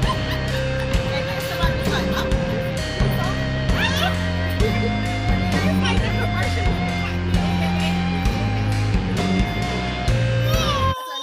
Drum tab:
RD |x-x-x-x-x-x-x-x-|x-x-x-x-x-x-x-x-|x-x-x-x-x-x-x-x-|
SD |--------o-------|--------o-------|--------o-o-----|
BD |o---o--o--o--o--|o---o--o--o--o--|o---o--o-o--o-o-|